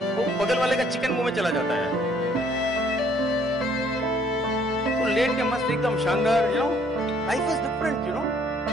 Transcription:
0.00 2.31 B2 soft
0.00 2.32 B2 soft
0.00 0.25 F3 soft
0.00 1.47 G3 soft
0.00 2.31 G3 soft
0.00 5.66 A3 soft
0.00 2.32 F4 medium
0.00 0.29 D5 medium
0.26 1.08 F3 soft
0.26 1.10 E5 medium
0.68 2.31 B3 soft
1.09 1.91 F3 soft
1.51 2.32 D4 soft
1.51 1.95 A4 medium
1.92 2.33 F3 soft
1.92 2.38 B4 medium
2.35 5.66 C2 medium
2.35 5.65 C3 medium
2.35 5.66 C3 soft
2.35 8.72 E5 medium
2.35 3.00 E5 medium
2.76 3.59 A3 soft
2.98 3.62 D5 medium
3.18 4.82 C4 soft
3.61 4.42 A3 soft
3.61 4.02 C5 medium
4.03 5.66 E4 soft
4.03 4.87 A4 medium
4.44 5.26 A3 soft
4.85 5.67 C4 soft
4.85 5.29 E5 medium
5.27 5.68 A3 soft
5.27 5.71 C5 medium
5.69 8.72 D2 soft
5.69 8.72 D3 soft
5.69 8.72 F3 soft
5.69 6.99 B4 medium
6.11 6.94 A3 soft
6.53 8.19 D4 soft
6.95 7.79 A3 soft
6.95 7.82 A4 medium
7.38 8.72 F4 soft
7.81 8.65 A3 soft
8.23 8.72 D4 soft
8.66 8.72 A3 soft
8.66 8.72 E5 medium

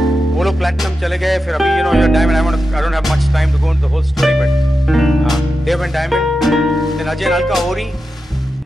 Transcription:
0.00 1.89 D2 medium
0.00 1.92 D3 soft
0.00 1.91 A3 medium
0.00 1.92 C4 medium
0.00 1.93 F4 soft
0.00 0.77 A4 medium
0.79 brush sweep soft
0.79 snare soft
0.79 hi-hat pedal soft
1.60 2.65 G4 medium
1.92 3.01 G1 medium
1.92 4.17 F3 soft
1.92 4.17 B3 soft
1.92 4.18 D#4 soft
1.92 brush sweep soft
3.04 4.13 C#2 medium
3.04 brush sweep soft
3.04 snare soft
3.04 hi-hat pedal medium
4.17 6.38 C2 medium
4.17 brush sweep soft
4.17 snare soft
4.23 5.29 D5 medium
4.88 6.40 D#3 soft
4.94 6.42 A#3 soft
4.99 6.43 D4 soft
5.29 brush sweep soft
5.29 snare soft
5.29 hi-hat pedal soft
6.12 6.48 A#4 medium
6.41 7.90 G1 medium
6.41 8.62 D#3 soft
6.41 8.62 A#3 soft
6.41 8.62 D4 soft
6.41 brush sweep soft
6.41 snare soft
6.52 7.24 A#4 medium
7.26 8.62 C5 medium
7.54 brush sweep soft
7.54 snare soft
7.54 hi-hat pedal medium
7.93 8.29 A#1 soft
8.30 8.62 C2 medium

